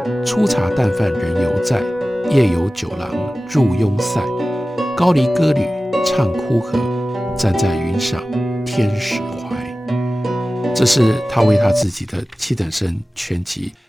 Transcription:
0.03 nylon-string guitar B2, flute B4
0.28 nylon-string guitar B3
0.48 nylon-string guitar B3 D4
0.70 nylon-string guitar F#3
1.14 nylon-string guitar B3
1.35 nylon-string guitar B3 D4
1.57 nylon-string guitar F#3
1.79 nylon-string guitar B3
2.01 nylon-string guitar F#3
2.24 nylon-string guitar B3 D4
2.45 nylon-string guitar B3
2.90 nylon-string guitar F#3
3.12 nylon-string guitar B3 D4
3.35 nylon-string guitar B3
3.56 nylon-string guitar B2
3.99 nylon-string guitar F#3 B4
4.39 nylon-string guitar B3 D4
4.78 nylon-string guitar B3 C#5
5.17 nylon-string guitar B2 D5
5.56 nylon-string guitar F#3
5.93 nylon-string guitar B3 D4 C#5
6.34 nylon-string guitar B3
6.74 nylon-string guitar B2 B4
7.14 nylon-string guitar G3
7.54 nylon-string guitar B3 E4 G4
7.94 nylon-string guitar B3
8.33 nylon-string guitar B2
8.73 nylon-string guitar G3
9.11 nylon-string guitar B3 E4
9.51 nylon-string guitar B3
9.88 nylon-string guitar B2
10.24 nylon-string guitar F#3 B4
10.64 nylon-string guitar B3 D4
11.00 nylon-string guitar B3 C#5
11.40 nylon-string guitar B2 D5

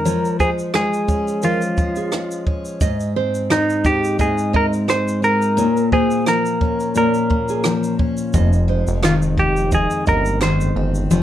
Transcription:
Already playing: steel-string acoustic guitar F2 G#3 C4, clean electric guitar A#4
0.05 steel-string acoustic guitar F3, nylon-string guitar C#5, shaker
0.25 shaker
0.40 steel-string acoustic guitar G#3, clean electric guitar G#4, nylon-string guitar C5, kick, shaker
0.59 shaker
0.74 steel-string acoustic guitar G#3, clean electric guitar G#4, cross-stick, shaker
0.93 shaker
1.08 steel-string acoustic guitar C#4, kick, shaker
1.28 shaker
1.42 steel-string acoustic guitar F3, clean electric guitar F4, nylon-string guitar A#4, shaker
1.61 shaker
1.77 steel-string acoustic guitar G#3, kick, shaker
1.96 nylon-string guitar G#4, shaker
2.12 steel-string acoustic guitar G#3, cross-stick, shaker
2.31 shaker
2.47 steel-string acoustic guitar C#4, kick
2.65 shaker
2.81 steel-string acoustic guitar G#2, nylon-string guitar D#5, kick, shaker
3.00 shaker
3.16 steel-string acoustic guitar C4, nylon-string guitar C5
3.34 shaker
3.50 steel-string acoustic guitar G#3, clean electric guitar D#4, cross-stick, shaker
3.70 shaker
3.85 steel-string acoustic guitar D#4, clean electric guitar G4, kick, cross-stick, shaker
4.04 shaker
4.19 steel-string acoustic guitar G#2, clean electric guitar G#4, nylon-string guitar D#5, kick, shaker
4.38 shaker
4.53 steel-string acoustic guitar C4, clean electric guitar A#4, nylon-string guitar D#5, kick
4.73 shaker
4.88 steel-string acoustic guitar G#3, nylon-string guitar C5, clean electric guitar C5, cross-stick, shaker
5.08 shaker
5.22 steel-string acoustic guitar D#4, clean electric guitar A#4, shaker
5.42 shaker
5.57 steel-string acoustic guitar A#2, nylon-string guitar C#5, shaker
5.77 shaker
5.92 steel-string acoustic guitar A#3, clean electric guitar G#4, nylon-string guitar C5, kick
6.11 shaker
6.26 steel-string acoustic guitar F3, clean electric guitar A#4, cross-stick, shaker
6.46 shaker
6.61 steel-string acoustic guitar C#4, kick
6.80 shaker
6.95 steel-string acoustic guitar A#2, nylon-string guitar A#4, clean electric guitar A#4, shaker
7.14 shaker
7.30 steel-string acoustic guitar A#3, kick
7.48 nylon-string guitar G#4, shaker
7.64 steel-string acoustic guitar F3, cross-stick, shaker
7.83 shaker
7.99 steel-string acoustic guitar C#4, kick
8.17 shaker
8.33 analog synth bass F1, steel-string acoustic guitar F2, nylon-string guitar D#5, kick, shaker
8.53 shaker
8.68 steel-string acoustic guitar G#3, nylon-string guitar C5
8.87 analog synth bass F1, shaker
9.03 steel-string acoustic guitar D#3, clean electric guitar F4, cross-stick, clap, shaker
9.22 shaker
9.38 steel-string acoustic guitar C4, clean electric guitar G4, kick, cross-stick
9.56 shaker
9.72 steel-string acoustic guitar F2, clean electric guitar G#4, nylon-string guitar D#5, kick, shaker
9.90 shaker
10.06 analog synth bass G1, steel-string acoustic guitar G#3, clean electric guitar A#4, nylon-string guitar D#5, kick, shaker
10.25 shaker
10.41 steel-string acoustic guitar D#3, nylon-string guitar C5, clean electric guitar C5, cross-stick, clap, shaker
10.61 shaker
10.76 analog synth bass G1, steel-string acoustic guitar C4
10.95 shaker
11.11 analog synth bass F1, steel-string acoustic guitar F3, nylon-string guitar C#5, shaker

